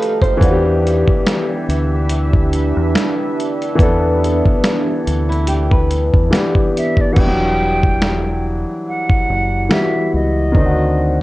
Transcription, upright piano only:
Already playing: F3 A3 D#4 G4
0.37 E3 B3
0.42 D4 F#4
0.51 G4
3.75 E3 B3
3.80 D4 A4
6.31 E3 B3 D4 G4
7.13 E3 G3
7.18 D4 E4
7.27 F#3
9.69 E3 G3 E4 F#4
10.52 D#3 C4
10.57 D4 D#4
10.66 F#4

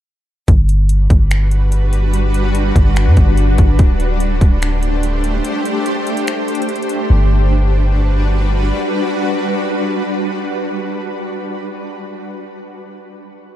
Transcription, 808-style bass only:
0.48 G1
1.10 G1
2.76 G1
3.07 G2
3.17 G1
3.58 G1
3.79 D1
4.41 D1
7.10 G1

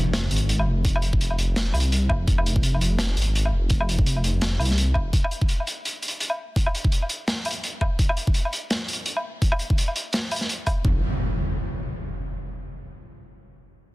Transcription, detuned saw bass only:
Already playing: F1
0.31 G#1
0.67 F1
1.38 F1
1.74 C2
2.10 F1
2.28 F1
2.81 F1
3.17 G#1
3.53 F1
4.24 F1
4.60 C2
4.95 F1
10.85 F1

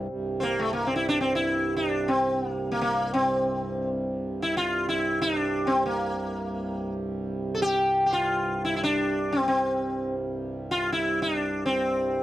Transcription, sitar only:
0.40 A#3 C4
0.59 A3
0.73 A#3
0.87 C4
0.96 E4
1.09 D4
1.21 C4
1.35 E4
1.77 D4
2.08 C4
2.49 A#3
2.72 A#3
2.81 A#3
3.14 C4
4.42 E4
4.57 F4
4.89 E4
5.22 D#4
5.38 D4
5.67 C4
5.86 A#3
7.55 A4
7.62 G4
8.06 G4
8.13 F4
8.65 E4
8.76 E4
8.83 D4
9.32 C4
9.48 C4
10.71 F4
10.92 E4
11.22 D4
11.66 C4

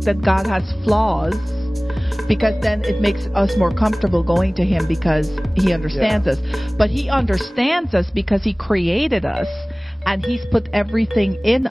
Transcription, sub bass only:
Already playing: D2
0.67 F#2
0.88 B1
2.40 B1
3.71 B1
4.36 B1
5.01 F#1
6.10 B1
7.85 D2

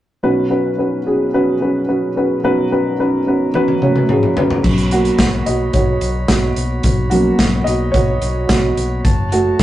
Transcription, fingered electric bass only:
4.64 B1
5.19 B1
5.47 B1
5.73 B1
6.01 B1
6.29 B1
6.56 B1
6.84 B1
7.39 B1
7.66 B1
7.94 B1
8.22 B1
8.49 B1
8.77 B1
9.05 F#1

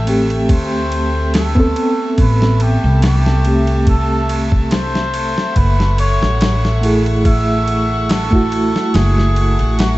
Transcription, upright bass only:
Already playing: A1
0.49 D2
2.19 A1
2.84 C2
5.56 F#1
6.22 A1
8.95 F#1
9.60 A1

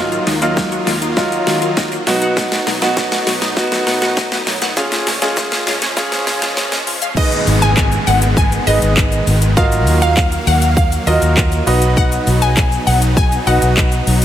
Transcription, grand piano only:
Already playing: F#3 D#4 F4
0.42 F#3 D#4 F4
1.17 F#3 D#4 F4
2.07 B3 D#4 F#4
2.82 B3 D#4 F#4
3.57 B3 D#4 F#4
4.77 C#4 F4 G#4
5.22 C#4 F4 G#4
5.97 C#4 F4 G#4
7.17 D#4 G#4 B4 D#5
8.67 D#4 G#4 B4 D#5
9.57 F4 F#4 A#4 D#5
11.07 F4 F#4 A#4 D#5
11.67 D#4 F#4 B4 D#5
13.47 D#4 F#4 B4 D#5

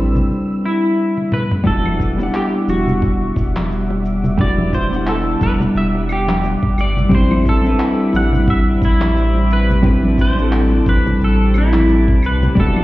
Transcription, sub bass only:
Already playing: A1
1.66 E1
2.68 E1
3.36 E1
5.41 E1
5.75 E1
6.77 G1
7.11 A1
8.14 A1
8.82 A1
10.86 A1
11.21 A1
12.23 C2
12.57 E1

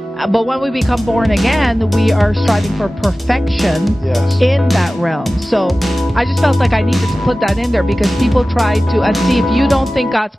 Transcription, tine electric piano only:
1.09 C#4 E4 G#4 B4
1.37 C#4 E4 G#4 B4
1.93 C#4 E4 G#4 B4
2.36 C#4 E4 G#4 B4
3.31 C#4 E4 G#4 B4
3.60 C#4 E4 G#4 B4
4.15 C#4 E4 G#4 B4
4.59 C#4 E4 G#4 B4
5.54 C#4 E4 G#4 B4
5.82 C#4 E4 G#4 B4
6.38 C#4 E4 G#4 B4
6.81 C#4 E4 G#4 B4
7.76 C#4 E4 G#4 B4
8.04 C#4 E4 G#4 B4
8.60 C#4 E4 G#4 B4
8.87 C#4 E4 G#4 B4
9.15 C#4 E4 G#4 B4
9.43 C#4 E4 G#4 B4
9.59 C#4 E4 G#4 C#5
9.98 C#4 E4 G#4 B4

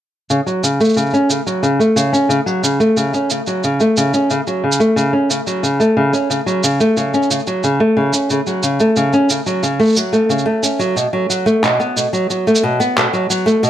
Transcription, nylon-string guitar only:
0.30 C#3
0.46 F#3
0.63 C#3
0.80 A3
0.96 C#3
1.13 C#4
1.30 C#3
1.46 F#3
1.63 C#3
1.79 A3
1.96 C#3
2.13 C#4
2.29 C#3
2.46 F#3
2.63 C#3
2.80 A3
2.97 C#3
3.14 C#4
3.31 C#3
3.47 F#3
3.64 C#3
3.80 A3
3.97 C#3
4.14 C#4
4.30 C#3
4.47 F#3
4.64 C#3
4.80 A3
4.96 C#3
5.13 C#4
5.30 C#3
5.47 F#3
5.63 C#3
5.80 A3
5.97 C#3
6.13 C#4
6.30 C#3
6.46 F#3
6.64 C#3
6.80 A3
6.97 C#3
7.14 C#4
7.30 C#3
7.47 F#3
7.64 C#3
7.80 A3
7.97 C#3
8.13 C#4
8.30 C#3
8.47 F#3
8.63 C#3
8.80 A3
8.97 C#3
9.13 C#4
9.30 C#3
9.46 F#3
9.63 C#3
9.80 A3
9.97 F#3
10.13 A3
10.29 C#3
10.46 A3
10.63 C#4
10.79 F#3
10.96 B2
11.13 F#3
11.30 F#3
11.46 A3
11.63 B2
11.80 B3
11.96 B2
12.13 F#3
12.30 F#3
12.47 A3
12.63 B2
12.80 B3
12.97 B2
13.13 F#3
13.30 F#3
13.46 A3
13.63 B2

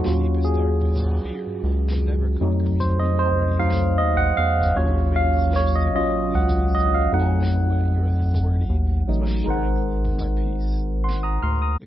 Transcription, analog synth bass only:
0.07 D#2
1.24 C#2
1.63 C#2
2.41 F2
3.98 D#2
4.38 E2
4.77 D#2
5.95 C#2
6.34 C#2
7.12 F2
8.69 D#2
9.08 A1
9.47 G#1
11.43 D2

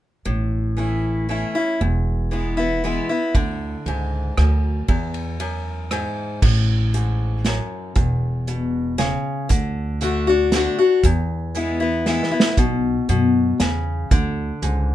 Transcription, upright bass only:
0.26 A1
1.81 E1
3.35 D2
3.86 C#2
4.37 D2
4.89 E2
6.42 A1
7.96 E1
9.51 D2
11.04 E2
12.57 B1
13.09 F#2
13.60 E2
14.11 D2
14.62 C#2

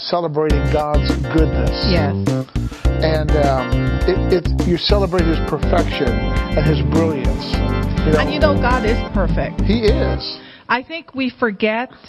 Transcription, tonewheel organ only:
0.50 F3 C4 D4 A#4
0.94 F3 C4 D4 A#4
1.24 F3 C4 D4 A#4
2.85 F3 C4 D4 A#4
3.28 F3 C4 D4 G4
3.57 F3 C4 D4 A#4
5.18 G3 C4 F4 A4
5.62 G3 C4 F4 B4
5.92 G3 C4 F4 C5
7.53 G3 C4 F4 A4
7.96 G3 C4 F4 A4
8.26 G3 C4 F4 C5
9.88 G3 C4 D#4 C5

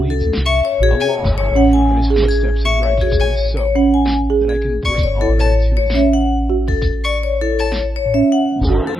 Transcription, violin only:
0.46 C#6
1.00 G#5
2.65 C#6
3.20 G#5
4.85 C#6
5.40 A5
7.04 C#6
7.59 A5

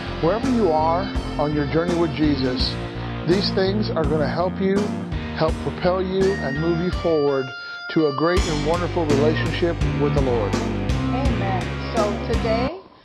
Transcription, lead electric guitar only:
0.05 D4 G4
0.43 A4
6.21 A#5
6.55 F5
6.91 D5
7.28 F5
7.99 D5

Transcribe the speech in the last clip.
Wherever you are on your journey with Jesus, these things are going to help you, help propel you, and move you forward to a great and wonderful relationship with the Lord. Amen. So today